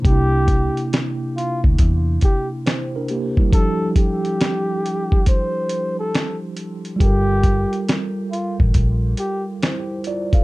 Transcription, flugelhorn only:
X:1
M:4/4
L:1/16
Q:"Swing 16ths" 1/4=69
K:Gdor
V:1 name="Flugelhorn"
G4 z2 F z3 G z4 z | A2 G6 c3 A2 z3 | G4 z2 F z3 G z4 z |]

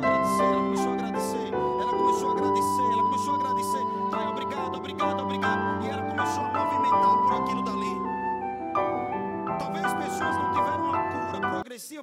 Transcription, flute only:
X:1
M:3/4
L:1/8
Q:1/4=80
K:G
V:1 name="Flute"
c'2 g a b2 | b4- b z | b2 g a b2 | c'2 a g f a |
g2 b2 a z |]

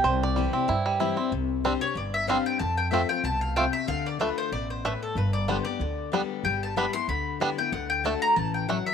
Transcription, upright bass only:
X:1
M:4/4
L:1/8
Q:"Swing" 1/4=187
K:C
V:1 name="Upright bass" clef=bass
C,,4 G,,4 | C,,4 G,,,4 | F,,4 C,,4 | D,,4 A,,,4 |
G,,,4 D,,4 | G,,,4 D,,4 | D,,4 A,,,4 |]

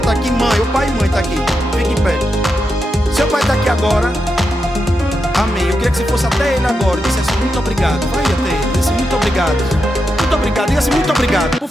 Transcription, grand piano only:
X:1
M:4/4
L:1/16
Q:1/4=124
K:Fm
V:1 name="Grand piano"
A C C A C C A C C F C A C C B A, | A, c A, A, c A, A, A A, A, B A, A, c A, A, | F F, F, F F, F, F F, F, D F, F F, F, G G, | G, B G, G, G G, G, F G, G, C G, G, C G, G, |
A C C A C C A C C F C A C C B A, | A, c A, A, c A, A, A =B, B, _G B, B, =D B, B, |]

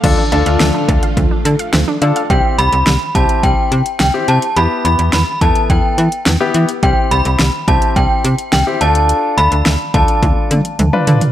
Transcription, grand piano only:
X:1
M:4/4
L:1/16
Q:1/4=106
K:Ddor
V:1 name="Grand piano"
[DFA] z [DFA]4- [DFA] z6 z [DFA] z | [CEG]4 z2 [CEG]4 z3 [CEG]2 z | [B,EG]4 z2 [B,EA]4 z3 [B,EG]2 z | [CEG]4 z2 [CEG]4 z3 [CEG] [DFA]2- |
[DFA]4 z2 [DFA]4 z3 [DFB]2 z |]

